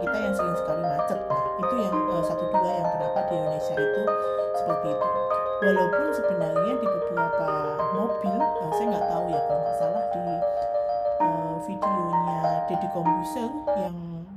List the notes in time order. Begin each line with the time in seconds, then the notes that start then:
0.06 C4 F6
0.23 C5
0.39 D#5 D#6
0.54 C5
0.69 D#5
0.84 F5
0.99 D#5 D6
1.15 G4
1.30 D#5 C6
1.45 G4
1.63 C5 D#6
1.78 D#5
1.92 D#4 C6
2.08 C5
2.23 D#5
2.38 C5
2.54 D#5 A#5
2.69 F5
2.84 D#5 A5
3.00 C5
3.16 D#5 G5
3.31 C5
3.46 D#5
3.61 C5
3.77 G#4 G6
3.93 C5
4.07 D#5 D#6
4.24 C5
4.39 D#5
4.54 F5
4.69 D#5 D6
4.86 C5
5.01 D#5 C6
5.15 C5
5.30 D#5 D#6
5.46 C5
5.62 G#4 G#6
5.76 A#5
5.93 D5 F6
6.08 A#4
6.23 D5
6.40 D#5
6.56 D5 D#6
6.71 A#4
6.86 D5 D6
7.02 A#4
7.17 A#5 F6
7.33 D5
7.48 G4 D#6
7.64 A#4
7.79 D#5 C6
7.95 A#4
8.09 D#5
8.26 F5
8.40 D#5 A#5
8.55 A#4
8.72 G#4 G#5
8.87 D#5
9.01 F5 G5
9.17 D#5
9.33 A#4 F5
9.50 D5
9.66 F5
9.81 D5
9.96 F5
10.11 G5
10.27 F5
10.42 D5
10.57 F5
10.74 D5
10.89 F5
11.05 D5
11.20 D#4 A#5
11.82 D#5 G5 C6
12.13 A#5
12.27 G5
12.44 D#5 F5 G5
12.74 G5
13.05 D#4 A#5
13.67 D5 G#5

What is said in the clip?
kita yang sering sekali macet. Nah, itu yang uh, satu dua yang kenapa di Indonesia itu seperti itu. Walaupun sebenarnya di beberapa mobil, uh, saya nggak tahu ya kalau nggak salah di uh, videonya Deddy Kombuser yang